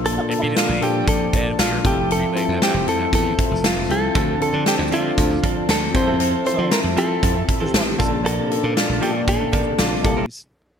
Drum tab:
HH |xxxxxxxx|xxxxxxxx|xxxxxxxx|xxxxxxxx|
SD |--o---o-|--o---o-|--o---o-|--o---o-|
BD |----oo-o|----oo--|o---oo-o|----oo-o|

HH |xxxxxxxx|
SD |--o---o-|
BD |----oo-o|